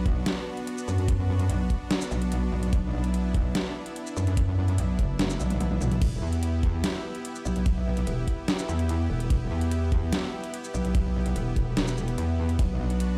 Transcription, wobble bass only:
0.00 0.25 B1 medium
0.88 1.48 F#2 loud
1.50 1.68 B1 medium
2.11 2.51 B1 loud
2.52 2.71 B1 loud
2.73 2.92 B1 loud
2.93 3.53 B1 loud
4.17 4.77 F#2 loud
4.78 4.97 B1 medium
4.99 5.38 F#1 loud
5.40 5.59 B1 medium
5.60 5.79 B1 loud
5.81 6.00 B1 loud
6.02 6.21 E1 loud
6.22 6.82 E2 loud
7.45 8.05 B1 loud
8.07 8.26 E1 loud
8.69 9.08 E2 loud
9.10 9.29 E1 loud
9.30 9.49 E1 loud
9.51 10.11 E2 loud
10.74 11.34 B1 loud
11.36 11.55 E1 loud
11.56 11.75 E1 medium
11.77 12.16 E1 medium
12.18 12.58 E2 loud
12.59 12.78 B1 loud
12.80 13.17 B1 loud

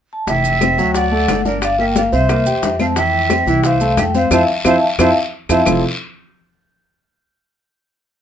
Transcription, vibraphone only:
0.13 0.28 A5 medium
0.30 0.98 G5 medium
0.97 1.43 F#5 loud
1.47 1.62 D5 medium
1.64 1.79 F5 medium
1.81 1.88 G5 loud
1.97 2.04 F5 medium
2.14 2.76 E5 medium
2.81 2.89 A5 medium
2.98 3.61 G5 loud
3.65 3.99 F5 medium
3.99 4.06 G5 medium
4.16 4.31 F5 medium
4.32 4.43 E5 medium
4.32 4.43 F5 medium
4.32 4.43 A5 medium
4.67 4.77 E5 loud
4.67 4.77 F5 medium
4.67 4.77 A5 loud
5.00 5.11 E5 medium
5.00 5.11 F5 medium
5.00 5.11 A5 medium
5.51 5.61 E5 medium
5.51 5.61 F5 medium
5.51 5.61 A5 medium

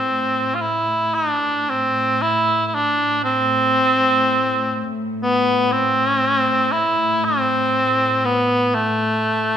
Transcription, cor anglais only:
0.00 0.56 C4 medium
0.55 0.63 F4 medium
0.61 1.16 E4 medium
1.14 1.71 D4 medium
1.69 2.23 C4 medium
2.22 2.67 E4 medium
2.67 2.76 E4 medium
2.74 3.23 D4 medium
3.24 4.93 C4 medium
5.22 5.73 B3 medium
5.72 6.73 C4 medium
6.72 7.26 E4 medium
7.25 8.27 C4 medium
8.25 8.76 B3 medium
8.75 9.57 A3 medium

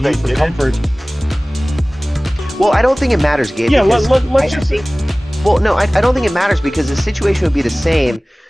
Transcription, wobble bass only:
0.37 0.82 A1 medium
0.84 1.19 D2 loud
1.21 1.30 D2 loud
1.31 1.66 D2 loud
1.68 2.13 D2 loud
2.97 3.19 D2 loud
3.68 4.02 D2 medium
4.38 4.60 D2 loud
4.62 4.97 D2 loud
4.99 5.08 D2 loud
5.09 5.44 D2 loud
5.46 5.91 D2 loud
6.75 6.97 D2 loud
7.22 7.44 D2 loud
7.45 7.80 D2 loud
7.82 8.04 D2 loud

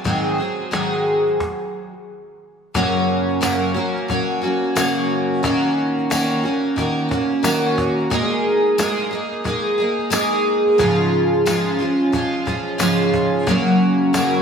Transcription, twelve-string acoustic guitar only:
0.04 0.38 G#2 medium
0.04 0.39 D#3 medium
0.04 0.39 F#3 medium
0.04 0.39 G#3 medium
0.04 0.39 C4 medium
0.04 0.37 G#4 medium
0.38 0.71 F#3 soft
0.38 0.71 G#3 soft
0.38 0.72 C4 soft
0.38 0.72 G#4 soft
0.71 1.39 G#2 medium
0.71 1.40 D#3 medium
0.71 1.90 F#3 medium
0.71 1.40 G#3 medium
0.71 1.40 C4 medium
0.71 1.40 G#4 medium
2.74 3.39 F#2 medium
2.74 3.40 C#3 medium
2.74 3.41 F#3 medium
2.74 3.41 A#3 loud
2.74 3.42 C#4 medium
2.74 3.42 F#4 loud
3.41 3.75 F#2 medium
3.41 3.75 C#3 medium
3.41 3.75 F#3 medium
3.41 3.75 A#3 medium
3.41 3.75 C#4 medium
3.41 3.73 F#4 medium
3.74 4.07 F#3 soft
3.74 4.09 A#3 medium
3.74 4.09 C#4 medium
3.74 4.09 F#4 medium
4.08 4.42 F#3 medium
4.08 4.43 A#3 medium
4.08 4.42 C#4 medium
4.08 4.40 F#4 medium
4.42 4.75 F#3 soft
4.42 4.76 A#3 soft
4.42 4.76 C#4 soft
4.42 4.76 F#4 medium
4.75 5.43 F#2 medium
4.75 5.44 C#3 medium
4.75 5.42 F#3 medium
4.75 5.43 A#3 medium
4.75 5.44 C#4 loud
4.75 5.45 F#4 loud
5.43 6.10 D#3 loud
5.43 6.10 A#3 medium
5.43 6.10 C#4 medium
5.43 6.11 F#4 loud
6.10 6.44 D#3 medium
6.10 6.44 A#3 medium
6.10 6.44 C#4 medium
6.10 6.42 F#4 medium
6.43 6.77 A#3 soft
6.43 6.77 C#4 medium
6.43 6.77 F#4 medium
6.76 7.11 D#3 medium
6.76 7.11 A#3 medium
6.76 7.10 C#4 medium
6.76 7.08 F#4 medium
7.09 7.43 A#3 soft
7.09 7.44 C#4 medium
7.09 7.44 F#4 medium
7.43 8.10 D#3 medium
7.43 8.11 A#3 loud
7.43 8.11 C#4 loud
7.43 8.12 F#4 loud
8.10 8.78 G#3 medium
8.10 8.78 A#3 loud
8.10 8.79 D#4 loud
8.10 8.80 G#4 medium
8.78 9.12 G#3 medium
8.78 9.13 A#3 medium
8.78 9.11 D#4 medium
8.78 9.10 G#4 medium
9.11 9.44 A#3 soft
9.11 9.46 D#4 medium
9.11 9.45 G#4 medium
9.44 9.79 G#3 medium
9.44 9.79 A#3 medium
9.44 9.78 D#4 medium
9.44 9.77 G#4 medium
9.78 10.10 A#3 medium
9.78 10.12 D#4 medium
9.78 10.12 G#4 medium
10.10 10.79 G#3 loud
10.10 10.79 A#3 loud
10.10 10.80 D#4 medium
10.10 10.81 G#4 loud
10.78 11.44 G#2 medium
10.78 11.45 C#3 medium
10.78 11.45 F3 medium
10.78 11.46 G#3 medium
10.78 11.47 C#4 medium
10.78 11.47 F4 medium
11.46 11.80 G#2 medium
11.46 11.80 C#3 medium
11.46 11.80 F3 medium
11.46 11.80 G#3 medium
11.46 11.79 C#4 medium
11.46 11.78 F4 medium
11.79 12.11 F3 soft
11.79 12.12 G#3 soft
11.79 12.13 C#4 medium
11.79 12.13 F4 medium
12.12 12.46 F3 medium
12.12 12.46 G#3 medium
12.12 12.45 C#4 medium
12.12 12.44 F4 medium
12.45 12.78 F3 soft
12.45 12.78 G#3 soft
12.45 12.79 C#4 medium
12.45 12.79 F4 medium
12.78 13.46 G#2 medium
12.78 13.46 C#3 medium
12.78 13.47 F3 loud
12.78 13.47 G#3 medium
12.78 13.48 C#4 loud
12.78 13.47 F4 loud
13.46 14.12 F#2 medium
13.46 14.13 C#3 medium
13.46 14.14 F#3 medium
13.46 14.14 A#3 medium
13.46 14.15 C#4 loud
13.46 14.15 F#4 medium
14.13 14.41 F#2 medium
14.13 14.41 C#3 medium
14.13 14.41 F#3 medium
14.13 14.41 A#3 medium
14.13 14.41 C#4 medium
14.13 14.41 F#4 medium

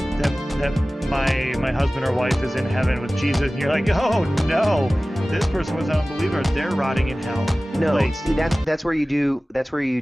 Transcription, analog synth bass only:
0.12 0.22 D1 loud
0.25 0.35 D2 medium
0.50 0.60 D1 medium
0.63 0.73 D1 medium
0.76 0.86 D2 loud
1.02 1.12 D1 loud
1.15 1.25 D1 medium
1.28 1.48 D2 medium
1.54 1.64 D1 medium
1.67 1.77 D1 medium
1.80 1.90 G1 loud
2.06 2.16 G2 loud
2.19 2.29 G2 loud
2.31 2.42 G1 loud
2.57 2.67 G2 medium
2.70 2.80 G2 loud
2.83 2.93 G1 medium
3.09 3.19 G2 medium
3.22 3.32 G2 medium
3.35 3.45 G1 loud
3.61 3.71 G2 medium
3.74 3.84 G2 medium
3.87 3.97 G1 loud
4.12 4.23 G2 loud
4.25 4.36 G2 loud
4.38 4.48 G1 loud
4.64 4.74 G2 medium
4.77 4.87 G2 loud
4.90 5.00 G1 loud
5.16 5.26 G2 medium
5.29 5.39 G2 medium
5.42 5.62 G1 loud
5.67 5.78 G2 loud
5.80 5.91 G2 medium
5.93 6.04 G1 loud
6.19 6.29 G2 loud
6.32 6.42 G2 loud
6.45 6.55 G1 loud
6.71 6.81 G2 medium
6.84 6.94 G2 medium
6.97 7.07 G1 medium
7.22 7.33 G2 medium
7.36 7.46 G2 medium
7.49 7.59 G1 loud
7.74 7.85 G2 loud
7.87 7.98 G2 medium
8.00 8.11 D2 loud
8.26 8.36 D1 loud
8.39 8.49 D1 loud
8.52 8.62 D2 loud

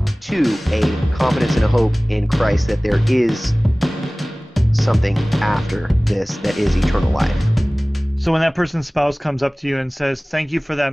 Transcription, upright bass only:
0.65 1.54 D#2 medium
1.57 2.86 A1 medium
2.90 3.05 A1 medium
3.44 3.62 A1 medium
4.57 5.86 A1 medium
5.90 6.05 A1 medium
6.65 7.02 E1 medium
7.03 7.17 E1 medium
7.19 7.38 E1 medium
7.40 7.55 A1 medium
7.57 8.27 C#2 medium

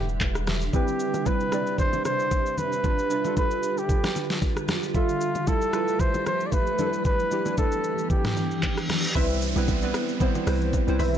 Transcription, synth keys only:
0.00 0.73 G3 medium
0.00 0.76 D4 medium
0.00 0.74 E4 medium
0.00 0.75 A4 medium
0.00 0.75 B4 medium
0.73 1.16 G3 medium
0.73 1.17 C4 medium
0.73 1.17 E4 medium
0.73 1.18 B4 medium
1.25 1.47 G3 medium
1.25 1.48 C4 medium
1.25 1.48 E4 medium
1.25 1.48 B4 medium
1.52 2.37 G3 medium
1.52 2.37 C4 medium
1.52 2.38 E4 medium
1.52 2.38 D5 medium
2.84 3.05 G3 medium
2.84 3.06 D4 medium
2.84 3.06 F4 medium
2.84 3.07 B4 medium
3.10 3.22 G3 medium
3.10 3.22 D4 medium
3.10 3.22 F4 medium
3.10 3.23 B4 medium
3.25 4.08 G3 medium
3.25 4.09 D4 medium
3.25 4.09 F4 medium
3.25 4.09 A4 medium
4.94 5.38 G3 medium
4.94 5.38 F4 medium
4.94 5.39 A4 medium
4.94 5.38 E5 medium
5.47 5.69 G3 medium
5.47 5.69 E4 medium
5.47 5.69 F4 medium
5.47 5.70 A4 medium
5.73 6.58 G3 medium
5.73 6.58 E4 medium
5.73 6.59 F4 medium
5.73 6.59 B4 medium
6.78 7.22 G3 medium
6.78 7.22 D4 medium
6.78 7.22 E4 medium
6.78 6.87 A4 medium
6.87 7.26 B4 medium
7.31 7.43 G3 medium
7.31 7.43 D4 medium
7.31 7.44 E4 medium
7.31 7.44 G4 medium
7.46 8.29 G3 medium
7.46 8.30 D4 medium
7.46 8.30 E4 medium
7.46 8.31 B4 medium
9.15 9.47 G3 medium
9.15 9.48 C4 medium
9.15 9.48 E4 medium
9.15 9.48 B4 loud
9.56 9.77 G3 medium
9.56 9.77 B3 medium
9.56 9.77 C4 medium
9.56 9.77 E4 medium
9.56 9.78 B4 loud
9.82 10.14 G3 medium
9.82 10.14 B3 medium
9.82 10.14 C4 medium
9.82 10.14 E4 medium
9.82 10.15 B4 loud
10.20 10.42 G3 medium
10.20 10.42 B3 medium
10.20 10.43 C4 medium
10.20 10.43 E4 medium
10.20 10.43 C5 loud
10.46 10.79 G3 medium
10.46 10.79 C4 medium
10.46 10.80 E4 medium
10.46 10.79 B4 medium
10.46 10.80 C5 loud
10.87 11.18 G3 medium
10.87 11.18 C4 medium
10.87 11.18 E4 medium
10.87 11.18 B4 medium
10.87 11.18 C5 loud

